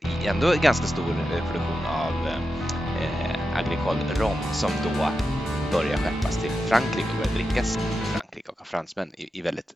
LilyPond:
<<
  \new Staff \with { instrumentName = "Clean electric guitar" } { \time 4/4 \key e \minor \tempo 4 = 117 e8 e8 b8 g8 e8 g8 b8 e'8 | e8 e8 b8 g8 e8 g8 b8 d8 | d8 g8 g'8 d'8 g8 d'8 g'8 a'8 | a,8 a8 e'8 c'8 a8 c'8 e'8 b'8 | }
  \new Staff \with { instrumentName = "Distorted electric guitar" } { \clef bass \time 4/4 \key e \minor <e, b, e>4 <e, b, e>8 <e, b, e>8 <e, b, e>4 <e, b, e>8 <e, b, e>8 | <e, b, e>4 <e, b, e>8 <e, b, e>8 <e, b, e>4 <e, b, e>8 <d a d'>8 | <d a d'>4 <d a d'>8 <d a d'>8 <d a d'>4 <d a d'>8 <d a d'>8 | <a, e a>4 <a, e a>8 <a, e a>8 <a, e a>4 <a, e a>8 <a, e a>8 | }
  \new Staff \with { instrumentName = "Picked electric bass" } { \clef bass \time 4/4 \key e \minor e,,8 e,,8 e,,4 d,8 e,,8 e,,4 | e,,8 e,,8 e,,8 e,,8 e,,8 e,,8 cis,8 d,8 | d,8 d,8 d,4 c8 d,8 d,4 | a,,8 a,,8 a,,8 a,,8 a,,8 a,,8 a,,8 g,,8 | }
  \new DrumStaff \with { instrumentName = "Drums" } \drummode { \time 4/4 r4 r4 r4 r4 | r4 r4 r4 r4 | <hh bd>8 hh8 <hh sn>8 hh8 <hh bd>8 hh8 <hh sn>8 <hh bd>8 | <hh bd>8 hh8 <hh sn>8 hh8 <hh bd>8 <hh bd>8 sn16 sn16 sn16 sn16 | }
>>